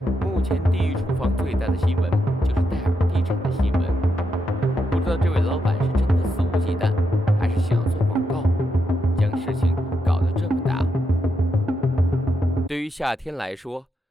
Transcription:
synth arpeggio sound
0.07 C2
0.21 F2
0.36 C2
0.51 F2
0.65 F2
0.80 F2
0.95 G#2
1.09 C3
1.24 C2
1.39 F2
1.53 C2
1.68 F2
1.83 F2
1.98 F2
2.13 G#2
2.27 C3
2.42 C2
2.57 F2
2.71 C2
2.86 F2
3.01 F2
3.15 F2
3.30 G#2
3.45 C3
3.59 C2
3.74 F2
3.89 C2
4.04 F2
4.18 F2
4.33 F2
4.48 G#2
4.63 C3
4.77 C2
4.92 F2
5.07 C2
5.21 F2
5.36 F2
5.51 F2
5.65 G#2
5.80 C3
5.95 C2
6.10 F2
6.24 C2
6.39 F2
6.54 F2
6.68 F2
6.83 G#2
6.98 F2
7.13 G#2
7.28 G#2
7.42 F2
7.57 F2
7.71 A#2
7.86 F2
8.01 G#2
8.15 C4
8.30 C3
8.45 F2
8.59 C3
8.74 F2
8.89 F2
9.04 F2
9.19 G#2
9.33 C4
9.48 C3
9.63 F2
9.77 C3
9.92 F2
10.07 F2
10.21 F2
10.36 G#2
10.51 C4
10.65 C3
10.80 F2
10.95 C3
11.09 F2
11.24 F2
11.39 F2
11.54 G#2
11.68 C4
11.83 C3
11.98 F2
12.13 C3
12.27 F2
12.42 F2
12.57 F2

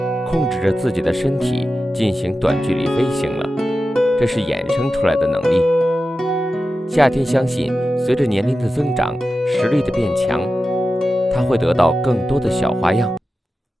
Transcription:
steel-string acoustic guitar
Already playing: B2 F#3 F#4 B4
0.33 F#4
0.67 F#3
1.04 C#4
1.40 B2 C#4
2.47 C#3 A3 C#4 F#4
2.86 G#4
3.21 C#4
3.57 A3 A4
3.96 B4
4.31 C#3 C#4
4.69 C#5
5.43 E3 B4
5.81 E4
6.19 F#4
6.53 G#3
6.92 B3
7.27 B2 B3
7.68 B3
8.43 B2
8.80 F#4
9.21 B4
9.54 F#3
9.59 D#5
9.94 C#5
10.28 F#3 B3
10.64 F#4
11.01 C#5
11.37 B2
11.75 F#4
12.10 B3
12.47 F#3
12.83 F#4

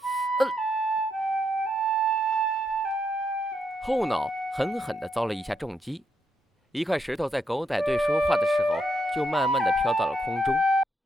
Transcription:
flute
0.03 B5
0.58 A5
1.12 G5
1.66 A5
2.85 G5
3.53 F#5
7.76 D5
8.80 F#5
9.34 B5
9.60 G5
9.86 A5
10.11 F#5
10.36 G5

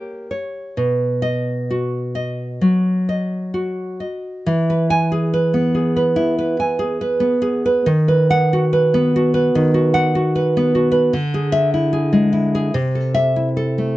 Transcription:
nylon-string guitar
Already playing: A#3 G4 C#5
0.31 C#5
0.77 B2
1.22 D#5
1.70 F#4
2.15 D#5
2.61 F#3
3.09 D#5
3.54 F#4
4.00 D#5
4.46 E3
4.70 B4
4.90 G#5
5.12 G#4
5.34 B4
5.54 B3
5.75 G#4
5.96 B4
6.16 E4
6.39 B4
6.60 G#5
6.79 G#4
7.01 B4
7.20 B3
7.42 G#4
7.66 B4
7.86 D#3
8.08 B4
8.30 F#5
8.53 F#4
8.73 B4
8.94 B3
9.16 F#4
9.34 B4
9.55 D#3
9.74 F#4
9.94 F#5
10.15 F#4
10.36 B4
10.57 B3
10.75 F#4
10.92 B4
11.13 D3
11.34 G#4
11.52 E5
11.74 E4
11.93 G#4
12.13 G#3
12.33 E4
12.55 G#4
12.74 C3
12.95 A4
13.14 E5
13.36 E4
13.57 A4
13.78 A3

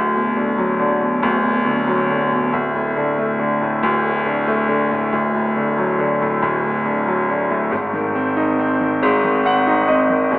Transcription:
grand piano
Already playing: D1 D2
0.15 B2
0.37 D3
0.58 F#3
0.79 D3
1.01 B2
1.23 D1 D2
1.44 B2
1.65 D3
1.87 F#3
2.09 D3
2.32 B2
2.53 D1 D2
2.75 A2
2.96 D3
3.18 A3
3.39 D3
3.61 A2
3.83 D1 D2
4.04 A2
4.26 D3
4.48 A3
4.69 D3
4.91 A2
5.12 D1 D2
5.35 A2
5.56 D3
5.78 F#3
5.99 D3
6.22 A2
6.42 D1 D2
6.64 A2
6.85 D3
7.08 F#3
7.29 D3
7.50 A2
7.71 G#1 G#2
7.93 D#3
8.15 C4
8.36 D#4
8.59 C4
8.80 D#3
9.02 G#1 G#2
9.24 D#3
9.45 C4 F#5
9.67 D#4
9.88 C4 D#5
10.10 D#3
10.31 E1 E2

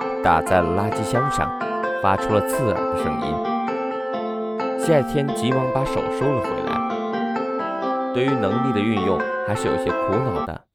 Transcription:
clean electric guitar
0.01 C4 A4
0.24 C4 A4
0.46 A3 F4
0.92 C4 A4
1.15 B3 G4
1.61 A3 F4
1.83 F4 C5
2.18 C4 A4
2.30 C4 A4
2.53 E4 C5
2.76 C4 A4
2.99 A#3 G4
3.22 A3 F4
3.45 A#3 G4
3.68 C4 A4
3.91 C4 A4
4.14 A3 F4
4.60 C4 A4
4.83 A#3 G4
5.29 A3 F4
5.52 E4 C5
5.86 C4 A4
5.98 C4 A4
6.21 E4 C5
6.44 C4 A4
6.67 A#3 G4
6.90 A3 F4
7.13 A#3 G4
7.36 C4 A4
7.59 G3 E4
7.82 C4 G4
8.28 C4 A4
8.51 A#3 G4
8.97 A3 F#4
9.20 F#4 C5
9.55 C4 A4
9.66 C4 A4
9.89 E4 C5
10.13 C4 A4
10.36 A#3 G4

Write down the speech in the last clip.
打在了垃圾箱上，发出了刺耳的声音。夏天急忙把手收了回来。对于能力的运用，还是有些苦恼的。